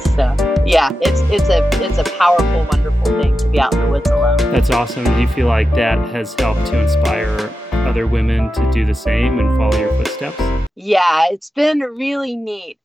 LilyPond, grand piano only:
\new Staff \with { instrumentName = "Grand piano" } { \time 4/4 \key d \minor \tempo 4 = 90 r8 <g bes d' g'>16 r8. <g bes d' bes'>16 r8. <g bes d' g'>16 r8. <g bes d' g'>16 r16 | r8 <f bes d' f'>16 r8. <f bes d' f'>16 r8. <f bes d' f'>16 r8. <f bes d' g'>16 r16 | r8 <d' f'>16 <f a d' f'>16 r8 <d' f'>16 <f a d' f'>16 r8 <f a d' f'>16 r8. <f a d' f'>16 r16 | r8 <e' g'>16 <g c' e' g'>16 r8 <e' a'>16 <g c' e' g'>16 r8 <g c' e' a'>16 r8. <g c' e' bes'>16 r16 | }